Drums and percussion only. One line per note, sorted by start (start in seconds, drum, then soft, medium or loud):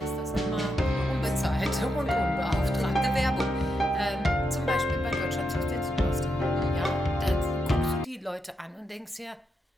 0.36 snare medium
0.58 snare medium
0.78 kick medium
0.78 floor tom medium
0.78 crash medium
1.43 floor tom medium
1.66 cross-stick medium
2.09 floor tom medium
2.52 kick medium
2.52 floor tom medium
3.18 floor tom medium
3.40 cross-stick loud
3.61 floor tom medium
4.25 kick loud
4.25 floor tom medium
4.90 floor tom medium
5.13 cross-stick loud
5.55 floor tom medium
5.98 kick medium
5.98 floor tom medium
6.62 floor tom medium
6.85 cross-stick loud
7.06 floor tom medium
7.28 kick medium
7.69 kick loud
7.69 floor tom loud